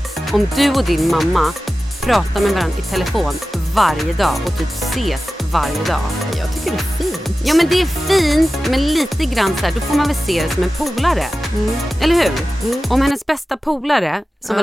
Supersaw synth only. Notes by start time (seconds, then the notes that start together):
0.16 D#4 F#4 A#4 D#5 G#5
0.51 D#4 F#4 A#4 D#5 F5
0.75 C#4 F4 G#4 C#5 F5
1.09 C#4 F4 G#4 C#5 G#5
2.02 C#4 F4 G#4 C#5 G#5
2.37 C#4 F4 G#4 C#5 D#5
2.61 C#4 F4 A#4 C#5 F5
2.95 C#4 F4 A#4 C#5 G#5
3.88 C#4 F4 A#4 C#5 G#5
4.23 C#4 F4 A#4 C#5 D#5
4.47 B3 D#4 G#4 B4 D#5
4.82 B3 D#4 G#4 B4 F5
5.63 B3 D#4 G#4 B4 D#5
5.75 B3 D#4 G#4 B4 C#5
6.09 B3 D#4 G#4 B4 F5
6.33 D#4 F#4 A#4 D#5 F#5
6.68 D#4 F#4 A#4 D#5 G#5
7.61 D#4 F#4 A#4 D#5 G#5
7.95 D#4 F#4 A#4 D#5 F5
8.19 C#4 F4 G#4 C#5 F5
8.54 C#4 F4 G#4 C#5 G#5
9.47 C#4 F4 G#4 C#5 G#5
9.82 C#4 F4 G#4 C#5 D#5
10.05 C#4 F4 A#4 C#5 F5
10.40 C#4 F4 A#4 C#5 G#5
11.33 C#4 F4 A#4 C#5 G#5
11.68 C#4 F4 A#4 C#5 D#5
11.91 B3 D#4 G#4 B4 D#5
12.26 B3 D#4 G#4 B4 F5
13.07 B3 D#4 G#4 B4 D#5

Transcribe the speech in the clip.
Om du och din mamma pratar med varandra i telefon varje dag och typ ses varje dag. Jag tycker det är fint. Ja men det är fint, men lite grann så här, då får man väl se det som en polare. Mm. Eller hur? Mm. Om hennes bästa polare, som Ja.